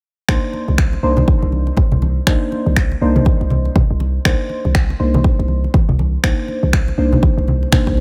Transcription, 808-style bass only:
0.29 C2
0.68 C2
1.03 C2
1.43 C2
1.92 C2
2.27 C2
2.66 C2
3.01 C2
3.41 C2
3.90 C2
4.25 C2
4.65 C2
5.00 C2
5.39 C2
5.89 C2
6.24 C2
6.63 C2
6.98 C2
7.37 C2
7.87 C2

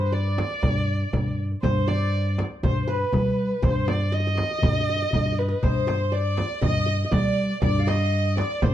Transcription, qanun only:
Already playing: G4 B4
0.12 D5
1.64 C5
1.88 D5
2.63 C5
2.88 B4
3.62 C5
4.12 D#5
4.20 D#5
4.27 D#5
4.35 D#5
4.43 D#5
4.51 D#5
4.59 D#5
4.73 D#5
4.81 D#5
4.89 D#5
4.97 D#5
5.02 D#5
5.11 D#5
5.16 D#5
5.26 D#5
5.32 D#5
5.41 D#5
5.48 D#5
5.63 C5
5.87 C5
6.12 D5
6.62 D#5
6.86 D#5
7.05 D#5
7.11 D5
7.62 D5
7.79 F5
7.87 D#5
8.37 D5
8.62 C5

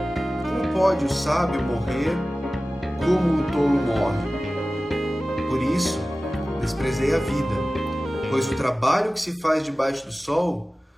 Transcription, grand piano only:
Already playing: C5
0.16 D#4 F4 G#4 D#5
0.53 D#4 F4 G#4 C5
0.77 D#4 F4 G#4 C5
1.10 C#3 C#4 F4 G#4 A#4
1.48 C#4 F4 G#4 A#4
1.87 C#4 F4 G#4 C5
2.05 C#4 F4 G#4 A#4
2.43 C#4 F4 G#4 A#4
2.53 F4 C#5
2.82 G#4 F5
2.99 C#3 C#4 D#4 G#4 C5
3.39 C#4 D#4 G#4 A#4
3.76 C#4 D#4 G#4 C5
3.95 C#4 D#4 G#4 C5
4.33 C#4 D#4 G#4 D#5
4.57 C#4 D#4 G#4 C5
4.90 D#3 C4 D#4 G#4 C5
5.28 C4 D#4 G#4 C5
5.66 C4 D#4 G#4 C5
5.84 D#3 D#4 F4 G4 C#5
6.23 D#4 F4 G4 C#5
6.46 D#4 F4 G4 A#4
6.79 G#2 C4 G4 G#4 A#4
7.18 C4 G4 G#4 C5
7.56 C4 G4 G#4 C5
7.74 C4 G4 G#4 C5
8.14 C4 G4 G#4 A#4
8.37 C4 G4 G#4 C5

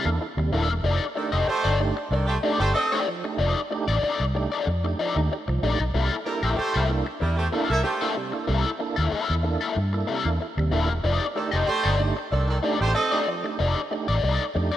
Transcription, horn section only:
1.16 D#3 D4 A4
1.32 A3 G4 C5
1.47 A3 G4 C5
2.11 D#3 D4 A4
2.27 A3 G4 C5
2.59 A3 G4 C5
2.73 C4 A4 D#5
6.25 G3 E4 A#4
6.42 A3 G4 C5
6.57 A3 G4 C5
7.21 G3 E4 A#4
7.37 A3 G4 C5
7.69 A#3 A4 E5
7.84 A3 G4 C5
11.35 D#3 D4 A4
11.53 A3 G4 C5
11.66 A3 G4 C5
12.31 D#3 D4 A4
12.48 D#3 D4 A4
12.81 A3 G4 C5
12.95 C4 A4 D#5

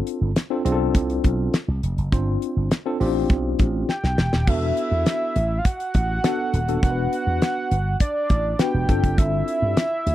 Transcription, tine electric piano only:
Already playing: C4 D4 F4 A4
0.50 C4 D4 F4 A4
0.65 C4 D4 F4 G#4
0.72 A4
2.12 C4 D4 F4 C5
2.86 C4 D4 F4 A4
3.00 C4 D4 F4 G4
4.48 B3 D4 F#4 A4
6.24 B3 D4 F#4 A4
6.68 B3 D4 F#4 A4
6.83 D4 F#4 A#4
6.90 B4
8.59 B3 D4 F#4 B4
8.89 C4 D4 F4 A4

